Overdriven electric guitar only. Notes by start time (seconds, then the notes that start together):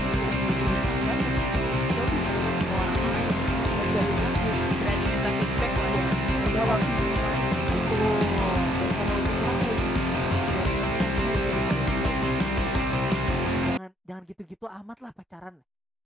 Already playing: C3 G3 C4
0.13 C3 G3 C4
0.31 C3 G3 C4
0.49 C3 G3 C4
0.66 C3 G3 C4
0.83 C3 G3 C4
1.01 C3 G3 C4
1.20 C3 G3 C4
1.37 C3 G3 C4
1.55 C3 G3 C4
1.73 C3 G3 C4
1.90 C3 G3 C4
2.07 F2 C3 F3
2.26 F2 C3 F3
2.42 F2 C3 F3
2.61 F2 C3 F3
2.78 F2 C3 F3
2.96 F2 C3 F3
3.13 F2 C3 F3
3.31 F2 C3 F3
3.47 F2 C3 F3
3.65 F2 C3 F3
3.82 F2 C3 F3
4.00 F2 C3 F3
4.17 F2 C3 F3
4.35 F2 C3 F3
4.53 F2 C3 F3
4.70 F2 C3 F3
4.88 F2 C3 F3
5.05 C3 G3 C4
5.23 C3 G3 C4
5.41 C3 G3 C4
5.59 C3 G3 C4
5.77 C3 G3 C4
5.94 C3 G3 C4
6.11 C3 G3 C4
6.29 C3 G3 C4
6.47 C3 G3 C4
6.65 C3 G3 C4
6.82 C3 G3 C4
6.99 C3 G3 C4
7.17 C3 G3 C4
7.34 C3 G3 C4
7.52 C3 G3 C4
7.69 F2 C3 F3
7.86 F2 C3 F3
8.04 F2 C3 F3
8.22 F2 C3 F3
8.39 F2 C3 F3
8.56 F2 C3 F3
8.73 F2 C3 F3
8.91 F2 C3 F3
9.08 F2 C3 F3
9.26 F2 C3 F3
9.43 F2 C3 F3
9.61 F2 C3 F3
9.78 F2 C3 F3
9.96 F2 C3 F3
10.14 F2 C3 F3
10.30 F2 C3 F3
10.48 F2 C3 F3
10.66 C3 G3 C4
10.83 C3 G3 C4
11.00 C3 G3 C4
11.18 C3 G3 C4
11.35 C3 G3 C4
11.52 C3 G3 C4
11.70 C3 G3 C4
11.87 C3 G3 C4
12.05 C3 G3 C4
12.22 C3 G3 C4
12.39 C3 G3 C4
12.57 C3 G3 C4
12.74 C3 G3 C4
12.93 C3 G3 C4
13.10 C3 G3 C4
13.28 F2 C3 F3
13.46 F2 C3 F3
13.64 F2 C3 F3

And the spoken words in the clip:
ini lagi rusak Hmm. banget Hmm. supaya lu disadarkan sama orang Mm-mm, lain mm-mm. gitu ya dan dari pelaku berani minta feedback lah Iya, ya, ya. dan Ada kalau- opini lain nih. betul gitu. dan kalau untuk pelaku sadar diri lah coy ini udah mau 2021 udahlah jangan jangan gitu-gitu amat lah pacaran